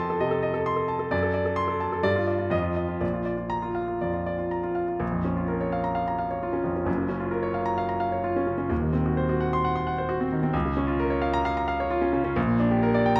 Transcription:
0.00 0.18 F2 medium
0.00 0.10 A4 medium
0.00 0.20 D#5 medium
0.00 0.16 A5 medium
0.00 0.66 C6 loud
0.10 0.28 A4 medium
0.20 0.38 C3 medium
0.20 0.39 D#5 medium
0.31 0.50 A4 medium
0.43 0.61 D#5 medium
0.54 0.72 A4 medium
0.66 0.84 C6 medium
0.76 0.95 A4 medium
0.88 1.07 A5 medium
0.99 1.12 A4 medium
1.11 2.02 F#2 medium
1.11 1.30 D5 medium
1.23 1.42 A4 medium
1.34 1.53 D5 medium
1.45 1.65 A4 medium
1.56 1.76 C6 medium
1.68 1.88 A4 medium
1.80 2.00 A5 medium
1.92 2.05 A4 medium
2.03 2.50 G2 medium
2.03 2.23 D5 medium
2.16 2.35 F4 medium
2.27 2.47 D5 medium
2.39 2.51 F4 medium
2.50 2.99 F2 medium
2.50 2.71 D#5 medium
2.63 2.83 F4 medium
2.76 2.96 D#5 medium
2.89 3.01 F4 medium
3.01 3.99 A#1 medium
3.01 3.21 D5 medium
3.13 3.34 F4 medium
3.25 3.46 D5 medium
3.37 3.59 F4 soft
3.50 3.71 A#5 medium
3.62 3.84 F4 medium
3.75 3.97 F5 medium
3.88 4.09 F4 soft
4.01 4.22 F2 medium
4.01 4.22 D5 medium
4.13 4.35 F4 medium
4.26 4.47 D5 medium
4.38 4.59 F4 medium
4.51 4.72 A#5 medium
4.63 4.84 F4 medium
4.75 4.96 F5 medium
4.88 5.01 F4 soft
5.00 6.82 A#1 medium
5.12 5.32 F2 medium
5.24 5.44 C#4 medium
5.36 5.56 F4 medium
5.48 5.67 A#4 medium
5.61 5.79 C#5 medium
5.72 5.91 F5 medium
5.84 6.02 A#5 medium
5.95 6.14 F5 medium
6.08 6.26 A#5 medium
6.19 6.37 F5 medium
6.31 6.49 C#5 medium
6.43 6.61 F4 medium
6.53 6.71 C#4 medium
6.64 6.83 F2 medium
6.76 6.87 C#4 medium
6.85 8.66 F#1 medium
6.85 8.67 F#2 medium
6.98 7.16 C#3 medium
7.09 7.28 C#4 medium
7.20 7.39 F4 medium
7.31 7.50 A#4 medium
7.43 7.62 C#5 medium
7.54 7.73 F5 medium
7.66 7.85 A#5 medium
7.78 7.97 F5 medium
7.89 8.08 A#5 medium
8.00 8.19 F5 medium
8.12 8.31 C#5 medium
8.24 8.43 F4 medium
8.36 8.55 C#4 medium
8.47 8.66 C#3 medium
8.58 8.70 C#4 medium
8.69 10.49 D#1 medium
8.69 10.50 D#2 medium
8.82 9.01 D#3 medium
8.93 9.12 C4 medium
9.06 9.24 F#4 medium
9.17 9.36 C5 medium
9.29 9.48 F#4 medium
9.40 9.59 F#5 medium
9.53 9.71 C6 medium
9.64 9.82 F#5 medium
9.76 9.93 C6 medium
9.87 10.05 F#5 medium
9.98 10.16 C5 medium
10.09 10.27 F#4 medium
10.20 10.39 C4 medium
10.32 10.50 D#3 medium
10.43 10.54 C4 medium
10.53 12.32 C#2 medium
10.65 10.84 C#3 medium
10.77 10.95 C#4 medium
10.87 11.06 F4 medium
11.00 11.18 A#4 medium
11.10 11.29 C#5 medium
11.22 11.41 F5 medium
11.34 11.52 A#5 loud
11.45 11.64 F5 medium
11.57 11.75 A#5 medium
11.68 11.86 F5 medium
11.80 11.98 C#5 medium
11.90 12.09 F4 medium
12.02 12.20 C#4 medium
12.13 12.32 C#3 medium
12.24 12.36 C#4 medium
12.36 13.19 A#1 medium
12.47 12.66 A#2 medium
12.60 12.78 D4 medium
12.71 12.89 G4 medium
12.83 13.01 A#4 medium
12.94 13.12 D5 medium
13.06 13.19 G5 medium
13.16 13.19 A#5 loud

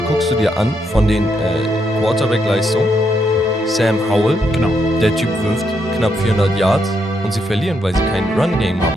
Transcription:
0.00 0.94 F2 soft
0.00 0.93 A4 soft
0.00 0.90 D5 soft
0.00 0.90 F5 soft
0.07 0.37 A4 medium
0.94 1.48 A1 soft
0.94 4.37 A2 medium
0.94 1.76 E4 medium
0.94 5.25 A4 soft
0.94 5.25 C5 medium
0.94 4.37 E5 soft
0.94 taiko soft
1.79 2.65 E4 medium
2.66 3.54 A4 medium
3.54 4.39 E4 medium
4.40 4.96 E1 medium
4.40 6.17 E2 medium
4.40 5.26 E4 medium
4.40 6.14 E5 medium
4.40 taiko soft
5.28 6.15 A3 medium
5.28 7.75 G4 soft
5.28 7.75 B4 soft
6.16 6.72 G1 soft
6.16 7.72 G2 soft
6.16 7.06 G3 soft
6.16 7.72 F5 soft
7.94 8.06 C2 medium
7.94 8.04 C2 soft
7.94 8.94 G3 soft
7.94 8.78 A3 medium
7.94 8.94 E4 soft
7.94 8.22 E4 soft
7.94 8.22 G4 soft
7.94 8.22 G4 medium
7.94 8.78 A4 medium
7.94 taiko soft
8.52 8.64 C2 soft
8.52 8.62 C2 soft
8.52 8.60 G4 soft
8.52 8.61 G4 soft
8.52 8.60 C5 soft
8.81 8.90 C2 soft
8.81 8.94 C2 soft
8.81 8.94 G3 medium
8.81 8.94 E4 medium
8.81 8.94 G4 soft

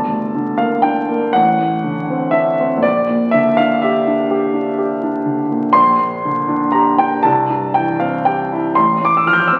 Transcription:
0.00 1.28 G1 medium
0.00 0.58 A5 medium
0.08 0.48 D2 soft
0.35 0.75 D3 soft
0.58 1.00 A#3 soft
0.58 0.84 F5 medium
0.82 1.25 D4 soft
0.82 1.34 G5 medium
1.08 1.34 A#3 soft
1.33 2.80 A1 medium
1.33 2.34 F#5 medium
1.59 2.00 A2 soft
1.84 2.25 D3 soft
2.10 2.50 C4 soft
2.31 2.73 D4 soft
2.31 2.82 E5 medium
2.60 2.85 C4 soft
2.78 5.68 A#1 medium
2.83 3.33 D5 medium
3.09 3.49 A#2 soft
3.31 3.73 D3 medium
3.31 3.57 E5 medium
3.57 3.97 D4 soft
3.57 3.82 F5 medium
3.82 4.21 G4 medium
3.82 4.30 E5 medium
4.07 4.45 D4 soft
4.31 4.69 G4 medium
4.54 4.93 D4 soft
4.78 5.17 G4 medium
5.03 5.42 D4 soft
5.25 5.65 D3 soft
5.51 5.76 A#2 soft
5.73 7.20 A#1 medium
5.73 6.74 C6 loud
6.00 6.40 A#2 soft
6.25 6.65 D3 soft
6.48 6.89 D4 medium
6.72 7.14 G4 soft
6.72 6.98 A#5 medium
6.98 7.25 D4 soft
6.98 7.24 G5 medium
7.23 8.70 C2 medium
7.23 7.74 A5 medium
7.50 7.90 G2 soft
7.74 8.15 E3 soft
7.74 7.99 G5 medium
8.00 8.40 C4 soft
8.00 8.25 F5 medium
8.25 8.66 G4 soft
8.25 8.75 G5 medium
8.52 8.76 E4 soft
8.75 9.60 A1 medium
8.75 9.05 C6 medium
9.01 9.40 A2 soft
9.01 9.17 D6 medium
9.17 9.27 E6 medium
9.26 9.60 F3 soft
9.26 9.35 F6 medium
9.33 9.41 G6 medium
9.40 9.47 F6 medium
9.48 9.56 E6 medium
9.52 9.60 C4 soft
9.56 9.60 D6 medium

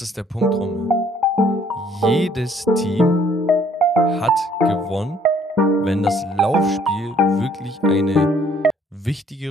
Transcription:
0.41 1.01 G3 medium
0.41 1.01 A#3 medium
0.41 1.01 A4 loud
0.91 1.01 F5 medium
1.23 1.33 G5 medium
1.38 1.59 G3 medium
1.38 1.59 A#3 medium
1.38 1.59 A4 medium
1.38 1.50 G5 medium
1.70 1.82 A#5 medium
2.02 2.23 G3 medium
2.02 2.24 A#3 medium
2.02 2.24 A4 medium
2.02 2.14 G5 medium
2.67 2.97 G3 medium
2.67 2.97 A#3 medium
2.67 2.97 A4 medium
2.99 3.59 F3 medium
2.99 3.59 D#4 medium
2.99 3.59 A4 loud
3.49 3.59 D#5 medium
3.81 3.92 F5 medium
3.96 4.17 F3 medium
3.96 4.17 D#4 medium
3.96 4.17 A4 medium
3.96 4.08 F5 medium
4.28 4.40 A5 loud
4.60 4.82 F3 medium
4.60 4.82 D#4 medium
4.60 4.82 A4 medium
4.60 4.72 F5 medium
5.25 5.37 D#5 medium
5.57 6.17 G3 loud
5.57 6.17 D4 medium
5.57 6.17 A#4 loud
6.07 6.17 F5 medium
6.39 6.50 G5 medium
6.54 6.75 G3 medium
6.54 6.75 D4 medium
6.54 6.75 A#4 medium
6.54 6.66 G5 medium
6.86 6.98 A#5 medium
7.18 7.40 G3 medium
7.18 7.40 D4 medium
7.18 7.40 A#4 medium
7.18 7.31 G5 medium
7.83 8.13 G3 medium
7.83 8.13 D4 medium
7.83 8.13 A#4 medium
8.15 8.70 D#3 medium
8.15 8.70 D4 medium
8.15 8.70 G4 loud
8.65 8.70 D#5 medium

